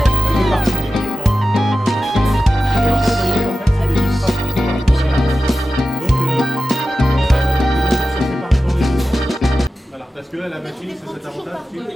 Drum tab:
CC |x---------------|----------------|----------------|----------------|
RD |x-x-x-x-x-x-x-x-|x-x-x-x-x-x-x-x-|x-x-x-x-x-x-x-x-|x-x-x-x---------|
SD |----o-------o---|----o-------o---|----o-------o---|----o---oooooooo|
BD |o-------o-------|o-------o-------|o-------o-------|o-------o-------|